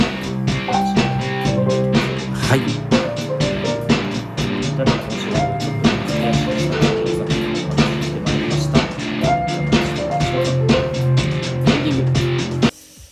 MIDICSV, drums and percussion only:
0, 0, Header, 1, 2, 480
1, 0, Start_track
1, 0, Key_signature, -1, "major"
1, 0, Tempo, 486618
1, 464, Time_signature, 4, 2, 24, 8
1, 12521, End_track
2, 0, Start_track
2, 0, Title_t, "Drums"
2, 227, Note_on_c, 9, 42, 68
2, 326, Note_off_c, 9, 42, 0
2, 466, Note_on_c, 9, 36, 106
2, 468, Note_on_c, 9, 42, 83
2, 565, Note_off_c, 9, 36, 0
2, 566, Note_off_c, 9, 42, 0
2, 714, Note_on_c, 9, 42, 61
2, 812, Note_off_c, 9, 42, 0
2, 949, Note_on_c, 9, 36, 105
2, 950, Note_on_c, 9, 42, 82
2, 956, Note_on_c, 9, 38, 108
2, 1047, Note_off_c, 9, 36, 0
2, 1048, Note_off_c, 9, 42, 0
2, 1055, Note_off_c, 9, 38, 0
2, 1194, Note_on_c, 9, 42, 66
2, 1293, Note_off_c, 9, 42, 0
2, 1429, Note_on_c, 9, 42, 87
2, 1430, Note_on_c, 9, 36, 103
2, 1528, Note_off_c, 9, 42, 0
2, 1529, Note_off_c, 9, 36, 0
2, 1673, Note_on_c, 9, 42, 61
2, 1771, Note_off_c, 9, 42, 0
2, 1912, Note_on_c, 9, 36, 108
2, 1917, Note_on_c, 9, 42, 89
2, 1924, Note_on_c, 9, 38, 106
2, 2011, Note_off_c, 9, 36, 0
2, 2016, Note_off_c, 9, 42, 0
2, 2023, Note_off_c, 9, 38, 0
2, 2154, Note_on_c, 9, 42, 68
2, 2252, Note_off_c, 9, 42, 0
2, 2391, Note_on_c, 9, 36, 101
2, 2393, Note_on_c, 9, 42, 90
2, 2490, Note_off_c, 9, 36, 0
2, 2491, Note_off_c, 9, 42, 0
2, 2640, Note_on_c, 9, 42, 67
2, 2738, Note_off_c, 9, 42, 0
2, 2874, Note_on_c, 9, 36, 104
2, 2877, Note_on_c, 9, 42, 93
2, 2884, Note_on_c, 9, 38, 107
2, 2972, Note_off_c, 9, 36, 0
2, 2975, Note_off_c, 9, 42, 0
2, 2982, Note_off_c, 9, 38, 0
2, 3121, Note_on_c, 9, 42, 76
2, 3220, Note_off_c, 9, 42, 0
2, 3355, Note_on_c, 9, 36, 104
2, 3359, Note_on_c, 9, 42, 96
2, 3453, Note_off_c, 9, 36, 0
2, 3458, Note_off_c, 9, 42, 0
2, 3596, Note_on_c, 9, 42, 73
2, 3695, Note_off_c, 9, 42, 0
2, 3837, Note_on_c, 9, 36, 111
2, 3840, Note_on_c, 9, 42, 99
2, 3847, Note_on_c, 9, 38, 112
2, 3935, Note_off_c, 9, 36, 0
2, 3938, Note_off_c, 9, 42, 0
2, 3945, Note_off_c, 9, 38, 0
2, 4083, Note_on_c, 9, 42, 69
2, 4182, Note_off_c, 9, 42, 0
2, 4314, Note_on_c, 9, 42, 90
2, 4318, Note_on_c, 9, 36, 104
2, 4413, Note_off_c, 9, 42, 0
2, 4417, Note_off_c, 9, 36, 0
2, 4555, Note_on_c, 9, 42, 68
2, 4654, Note_off_c, 9, 42, 0
2, 4796, Note_on_c, 9, 36, 106
2, 4796, Note_on_c, 9, 42, 87
2, 4803, Note_on_c, 9, 38, 101
2, 4894, Note_off_c, 9, 36, 0
2, 4895, Note_off_c, 9, 42, 0
2, 4902, Note_off_c, 9, 38, 0
2, 5029, Note_on_c, 9, 42, 66
2, 5127, Note_off_c, 9, 42, 0
2, 5271, Note_on_c, 9, 42, 86
2, 5276, Note_on_c, 9, 36, 113
2, 5370, Note_off_c, 9, 42, 0
2, 5374, Note_off_c, 9, 36, 0
2, 5522, Note_on_c, 9, 42, 64
2, 5620, Note_off_c, 9, 42, 0
2, 5759, Note_on_c, 9, 36, 105
2, 5759, Note_on_c, 9, 42, 87
2, 5766, Note_on_c, 9, 38, 109
2, 5858, Note_off_c, 9, 36, 0
2, 5858, Note_off_c, 9, 42, 0
2, 5864, Note_off_c, 9, 38, 0
2, 6006, Note_on_c, 9, 42, 63
2, 6105, Note_off_c, 9, 42, 0
2, 6240, Note_on_c, 9, 36, 107
2, 6241, Note_on_c, 9, 42, 86
2, 6339, Note_off_c, 9, 36, 0
2, 6339, Note_off_c, 9, 42, 0
2, 6490, Note_on_c, 9, 42, 70
2, 6589, Note_off_c, 9, 42, 0
2, 6613, Note_on_c, 9, 38, 32
2, 6712, Note_off_c, 9, 38, 0
2, 6721, Note_on_c, 9, 36, 114
2, 6726, Note_on_c, 9, 42, 98
2, 6732, Note_on_c, 9, 38, 113
2, 6820, Note_off_c, 9, 36, 0
2, 6824, Note_off_c, 9, 42, 0
2, 6831, Note_off_c, 9, 38, 0
2, 6965, Note_on_c, 9, 42, 74
2, 7064, Note_off_c, 9, 42, 0
2, 7199, Note_on_c, 9, 36, 106
2, 7199, Note_on_c, 9, 42, 89
2, 7297, Note_off_c, 9, 36, 0
2, 7298, Note_off_c, 9, 42, 0
2, 7443, Note_on_c, 9, 42, 71
2, 7542, Note_off_c, 9, 42, 0
2, 7670, Note_on_c, 9, 42, 93
2, 7676, Note_on_c, 9, 36, 115
2, 7677, Note_on_c, 9, 38, 108
2, 7768, Note_off_c, 9, 42, 0
2, 7775, Note_off_c, 9, 36, 0
2, 7775, Note_off_c, 9, 38, 0
2, 7910, Note_on_c, 9, 42, 69
2, 8009, Note_off_c, 9, 42, 0
2, 8150, Note_on_c, 9, 42, 92
2, 8152, Note_on_c, 9, 36, 108
2, 8249, Note_off_c, 9, 42, 0
2, 8251, Note_off_c, 9, 36, 0
2, 8388, Note_on_c, 9, 42, 66
2, 8487, Note_off_c, 9, 42, 0
2, 8626, Note_on_c, 9, 42, 90
2, 8628, Note_on_c, 9, 36, 111
2, 8633, Note_on_c, 9, 38, 106
2, 8725, Note_off_c, 9, 42, 0
2, 8726, Note_off_c, 9, 36, 0
2, 8732, Note_off_c, 9, 38, 0
2, 8869, Note_on_c, 9, 42, 67
2, 8967, Note_off_c, 9, 42, 0
2, 9108, Note_on_c, 9, 36, 110
2, 9108, Note_on_c, 9, 42, 84
2, 9206, Note_off_c, 9, 42, 0
2, 9207, Note_off_c, 9, 36, 0
2, 9351, Note_on_c, 9, 42, 66
2, 9450, Note_off_c, 9, 42, 0
2, 9587, Note_on_c, 9, 36, 112
2, 9587, Note_on_c, 9, 42, 88
2, 9594, Note_on_c, 9, 38, 116
2, 9685, Note_off_c, 9, 36, 0
2, 9686, Note_off_c, 9, 42, 0
2, 9693, Note_off_c, 9, 38, 0
2, 9820, Note_on_c, 9, 42, 67
2, 9919, Note_off_c, 9, 42, 0
2, 10059, Note_on_c, 9, 42, 82
2, 10064, Note_on_c, 9, 36, 107
2, 10158, Note_off_c, 9, 42, 0
2, 10163, Note_off_c, 9, 36, 0
2, 10301, Note_on_c, 9, 42, 69
2, 10400, Note_off_c, 9, 42, 0
2, 10540, Note_on_c, 9, 42, 92
2, 10545, Note_on_c, 9, 36, 112
2, 10547, Note_on_c, 9, 38, 106
2, 10639, Note_off_c, 9, 42, 0
2, 10643, Note_off_c, 9, 36, 0
2, 10646, Note_off_c, 9, 38, 0
2, 10790, Note_on_c, 9, 42, 73
2, 10889, Note_off_c, 9, 42, 0
2, 11016, Note_on_c, 9, 42, 95
2, 11023, Note_on_c, 9, 36, 115
2, 11115, Note_off_c, 9, 42, 0
2, 11122, Note_off_c, 9, 36, 0
2, 11269, Note_on_c, 9, 42, 72
2, 11367, Note_off_c, 9, 42, 0
2, 11503, Note_on_c, 9, 36, 111
2, 11507, Note_on_c, 9, 42, 97
2, 11514, Note_on_c, 9, 38, 113
2, 11601, Note_off_c, 9, 36, 0
2, 11605, Note_off_c, 9, 42, 0
2, 11612, Note_off_c, 9, 38, 0
2, 11743, Note_on_c, 9, 42, 76
2, 11841, Note_off_c, 9, 42, 0
2, 11981, Note_on_c, 9, 36, 109
2, 11982, Note_on_c, 9, 42, 99
2, 12080, Note_off_c, 9, 36, 0
2, 12081, Note_off_c, 9, 42, 0
2, 12215, Note_on_c, 9, 42, 72
2, 12314, Note_off_c, 9, 42, 0
2, 12449, Note_on_c, 9, 42, 93
2, 12456, Note_on_c, 9, 38, 109
2, 12457, Note_on_c, 9, 36, 108
2, 12521, Note_off_c, 9, 36, 0
2, 12521, Note_off_c, 9, 38, 0
2, 12521, Note_off_c, 9, 42, 0
2, 12521, End_track
0, 0, End_of_file